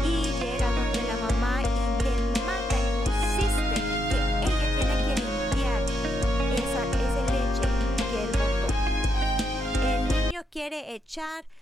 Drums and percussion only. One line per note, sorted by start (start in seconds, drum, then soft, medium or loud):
0.24 ride medium
0.59 kick loud
0.59 ride medium
0.94 snare loud
0.94 ride medium
1.29 kick medium
1.29 ride medium
1.65 kick medium
1.65 ride medium
2.00 kick loud
2.00 ride medium
2.18 snare soft
2.35 snare loud
2.35 ride medium
2.70 kick loud
2.70 open hi-hat medium
2.70 ride medium
3.06 kick loud
3.06 ride medium
3.41 kick medium
3.41 ride medium
3.76 snare loud
3.76 ride medium
4.11 kick medium
4.11 ride soft
4.46 kick loud
4.46 ride medium
4.82 kick medium
4.82 ride medium
4.99 snare soft
5.17 snare loud
5.17 ride medium
5.52 kick loud
5.52 ride medium
5.88 ride medium
6.22 kick loud
6.22 ride medium
6.57 snare loud
6.57 ride medium
6.93 kick medium
6.93 ride medium
7.28 kick medium
7.28 ride medium
7.63 kick medium
7.63 ride medium
7.81 snare soft
7.98 snare loud
7.98 ride medium
8.34 kick loud
8.34 ride medium
8.69 kick loud
8.69 ride medium
9.04 kick loud
9.04 ride medium
9.39 snare loud
9.39 ride medium
9.75 kick medium
9.75 ride medium
10.10 kick medium
10.10 ride medium